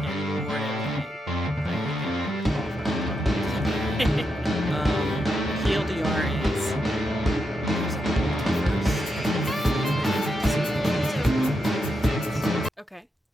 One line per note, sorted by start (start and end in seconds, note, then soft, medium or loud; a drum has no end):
0.00 2.39 A4 medium
0.00 2.40 D5 medium
0.00 2.41 F5 medium
0.07 0.35 G2 medium
0.07 0.36 G3 loud
0.38 0.46 D2 medium
0.48 0.85 A2 medium
0.48 0.87 A3 loud
0.85 0.95 D2 medium
0.85 0.96 D3 medium
0.97 muted distorted electric guitar stroke medium
1.27 1.46 F2 loud
1.27 1.46 F3 loud
1.46 1.56 D2 medium
1.57 1.65 D2 medium
1.65 1.74 F2 medium
1.65 1.75 F3 medium
1.74 1.84 A2 medium
1.74 1.85 A3 medium
1.85 2.04 D2 medium
1.85 2.05 D3 medium
2.04 2.24 F2 medium
2.04 2.25 F3 loud
2.26 2.45 G2 medium
2.26 2.46 G3 loud
2.45 2.55 D2 medium
2.45 2.55 D3 medium
2.45 5.63 A4 medium
2.45 5.63 D5 medium
2.45 kick loud
2.45 snare loud
2.45 floor tom medium
2.50 5.64 G5 medium
2.58 muted distorted electric guitar stroke medium
2.65 floor tom medium
2.85 3.06 F2 loud
2.85 3.06 F3 loud
2.85 snare loud
2.85 floor tom medium
3.06 3.16 D2 medium
3.06 floor tom medium
3.18 3.27 D2 medium
3.26 3.57 G2 medium
3.26 3.57 G3 medium
3.26 kick loud
3.26 snare loud
3.26 floor tom medium
3.46 floor tom medium
3.58 3.67 D2 medium
3.65 4.06 A2 loud
3.65 4.07 A3 loud
3.65 snare medium
3.65 floor tom medium
3.85 floor tom medium
4.05 4.15 D2 loud
4.05 4.16 D3 medium
4.05 kick loud
4.05 snare loud
4.05 floor tom medium
4.19 muted distorted electric guitar stroke medium
4.26 floor tom medium
4.46 4.67 F2 loud
4.46 snare loud
4.46 floor tom medium
4.50 4.67 F3 loud
4.65 4.77 D2 medium
4.65 floor tom medium
4.78 4.86 D2 medium
4.85 5.15 G2 medium
4.85 5.16 G3 loud
4.85 kick loud
4.85 snare loud
4.85 floor tom medium
5.06 floor tom medium
5.15 5.26 D2 medium
5.26 5.63 A2 loud
5.26 5.64 A3 loud
5.26 snare loud
5.26 floor tom medium
5.46 floor tom medium
5.63 5.74 D2 medium
5.63 5.74 D3 loud
5.63 8.81 A4 medium
5.63 8.82 D5 medium
5.63 kick loud
5.63 snare loud
5.63 floor tom medium
5.68 8.83 F5 medium
5.75 muted distorted electric guitar stroke medium
5.86 floor tom medium
6.04 6.23 F2 medium
6.04 6.25 F3 loud
6.04 snare loud
6.04 floor tom medium
6.24 6.33 D2 medium
6.24 floor tom medium
6.34 6.41 D2 medium
6.41 6.73 G2 medium
6.41 6.74 G3 medium
6.41 snare loud
6.41 floor tom medium
6.45 kick medium
6.66 floor tom medium
6.74 6.82 D2 medium
6.82 7.24 A2 loud
6.82 7.25 A3 loud
6.82 snare loud
6.82 floor tom medium
7.06 floor tom medium
7.24 7.33 D2 medium
7.24 7.35 D3 loud
7.24 kick loud
7.24 snare loud
7.24 floor tom medium
7.34 muted distorted electric guitar stroke soft
7.47 floor tom medium
7.63 7.84 F2 loud
7.63 7.84 F3 loud
7.68 snare loud
7.68 floor tom medium
7.84 7.94 D2 medium
7.84 floor tom medium
7.95 8.03 D2 medium
8.04 8.13 F2 medium
8.04 8.14 F3 medium
8.04 snare loud
8.04 floor tom medium
8.13 8.22 A2 medium
8.13 8.23 A3 medium
8.13 kick loud
8.23 8.44 D2 loud
8.23 8.44 D3 medium
8.23 floor tom medium
8.46 8.65 F2 loud
8.46 8.66 F3 loud
8.46 snare loud
8.46 floor tom medium
8.66 8.85 G2 medium
8.66 8.86 G3 loud
8.66 kick loud
8.66 floor tom medium
8.85 8.96 D2 medium
8.85 8.97 D3 medium
8.85 11.99 A4 medium
8.85 12.02 D5 medium
8.85 12.03 F5 medium
8.85 kick loud
8.85 snare loud
8.85 crash loud
8.85 shaker medium
8.99 muted distorted electric guitar stroke medium
9.06 shaker medium
9.16 muted distorted electric guitar stroke medium
9.16 shaker soft
9.24 9.35 F2 medium
9.24 9.36 F3 loud
9.24 snare loud
9.24 open hi-hat medium
9.24 shaker medium
9.37 9.46 D2 medium
9.45 9.84 D5 medium
9.45 muted distorted electric guitar stroke medium
9.45 shaker medium
9.56 9.66 D2 medium
9.56 shaker soft
9.65 9.85 C3 medium
9.65 9.86 C4 medium
9.65 kick loud
9.65 snare loud
9.65 open hi-hat medium
9.65 shaker medium
9.85 9.95 D2 medium
9.85 10.04 C5 medium
9.85 shaker loud
9.96 muted distorted electric guitar stroke medium
10.03 10.15 G2 medium
10.03 10.16 G3 loud
10.03 10.24 A4 medium
10.03 snare loud
10.03 open hi-hat medium
10.03 shaker medium
10.16 muted distorted electric guitar stroke medium
10.22 10.42 D2 medium
10.22 shaker medium
10.27 10.45 G4 medium
10.43 10.54 D2 medium
10.43 10.55 D3 loud
10.43 11.22 D4 loud
10.43 kick loud
10.43 snare loud
10.43 open hi-hat medium
10.43 shaker medium
10.55 muted distorted electric guitar stroke medium
10.65 shaker medium
10.75 muted distorted electric guitar stroke medium
10.84 10.94 F2 medium
10.84 10.94 F3 loud
10.84 snare loud
10.84 open hi-hat medium
10.84 shaker medium
10.94 11.02 D2 medium
11.03 muted distorted electric guitar stroke medium
11.03 shaker medium
11.15 11.24 D2 medium
11.15 shaker soft
11.24 11.44 C3 medium
11.24 11.45 C4 medium
11.24 kick loud
11.24 snare loud
11.24 open hi-hat medium
11.24 shaker medium
11.44 11.55 D2 medium
11.44 shaker loud
11.56 muted distorted electric guitar stroke medium
11.64 11.74 G2 medium
11.64 11.74 G3 loud
11.64 snare loud
11.64 open hi-hat medium
11.64 shaker medium
11.74 muted distorted electric guitar stroke medium
11.83 12.01 D2 medium
11.83 shaker medium
12.00 12.14 D2 loud
12.00 12.69 A4 medium
12.00 12.69 D5 medium
12.00 12.69 E5 medium
12.00 snare loud
12.00 open hi-hat medium
12.00 shaker medium
12.04 12.15 D3 loud
12.04 kick loud
12.16 muted distorted electric guitar stroke medium
12.23 shaker medium
12.33 muted distorted electric guitar stroke medium
12.33 shaker soft
12.42 12.55 F2 loud
12.42 snare loud
12.42 open hi-hat medium
12.42 shaker medium
12.47 12.55 F3 loud
12.56 12.65 D2 medium
12.64 12.69 D5 loud
12.64 shaker medium